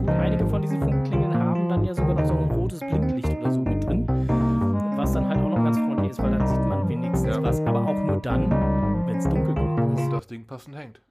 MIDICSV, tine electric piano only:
0, 0, Header, 1, 2, 480
1, 0, Start_track
1, 0, Tempo, 421644
1, 85, Time_signature, 5, 2, 24, 8
1, 11604, End_track
2, 0, Start_track
2, 0, Title_t, "Tine electric piano"
2, 0, Program_c, 0, 4
2, 86, Note_on_c, 0, 63, 96
2, 382, Note_off_c, 0, 63, 0
2, 804, Note_on_c, 0, 61, 59
2, 953, Note_off_c, 0, 61, 0
2, 1045, Note_on_c, 0, 60, 77
2, 1194, Note_off_c, 0, 60, 0
2, 1286, Note_on_c, 0, 65, 70
2, 1583, Note_off_c, 0, 65, 0
2, 1769, Note_on_c, 0, 65, 69
2, 2065, Note_off_c, 0, 65, 0
2, 2245, Note_on_c, 0, 61, 72
2, 2394, Note_off_c, 0, 61, 0
2, 2484, Note_on_c, 0, 63, 90
2, 2782, Note_off_c, 0, 63, 0
2, 3206, Note_on_c, 0, 61, 71
2, 3354, Note_off_c, 0, 61, 0
2, 3443, Note_on_c, 0, 60, 68
2, 3593, Note_off_c, 0, 60, 0
2, 3683, Note_on_c, 0, 63, 67
2, 3981, Note_off_c, 0, 63, 0
2, 4169, Note_on_c, 0, 63, 66
2, 4465, Note_off_c, 0, 63, 0
2, 4648, Note_on_c, 0, 60, 71
2, 4796, Note_off_c, 0, 60, 0
2, 4883, Note_on_c, 0, 63, 85
2, 5181, Note_off_c, 0, 63, 0
2, 5604, Note_on_c, 0, 61, 68
2, 5754, Note_off_c, 0, 61, 0
2, 5842, Note_on_c, 0, 60, 71
2, 5992, Note_off_c, 0, 60, 0
2, 6084, Note_on_c, 0, 63, 69
2, 6381, Note_off_c, 0, 63, 0
2, 6566, Note_on_c, 0, 63, 74
2, 6863, Note_off_c, 0, 63, 0
2, 7049, Note_on_c, 0, 60, 78
2, 7197, Note_off_c, 0, 60, 0
2, 7290, Note_on_c, 0, 63, 92
2, 7586, Note_off_c, 0, 63, 0
2, 8010, Note_on_c, 0, 61, 69
2, 8158, Note_off_c, 0, 61, 0
2, 8247, Note_on_c, 0, 60, 77
2, 8396, Note_off_c, 0, 60, 0
2, 8486, Note_on_c, 0, 63, 74
2, 8783, Note_off_c, 0, 63, 0
2, 8968, Note_on_c, 0, 63, 69
2, 9264, Note_off_c, 0, 63, 0
2, 9450, Note_on_c, 0, 60, 76
2, 9597, Note_off_c, 0, 60, 0
2, 9691, Note_on_c, 0, 63, 102
2, 9986, Note_off_c, 0, 63, 0
2, 10406, Note_on_c, 0, 61, 62
2, 10555, Note_off_c, 0, 61, 0
2, 10651, Note_on_c, 0, 60, 77
2, 10799, Note_off_c, 0, 60, 0
2, 10887, Note_on_c, 0, 65, 72
2, 11184, Note_off_c, 0, 65, 0
2, 11363, Note_on_c, 0, 65, 70
2, 11604, Note_off_c, 0, 65, 0
2, 11604, End_track
0, 0, End_of_file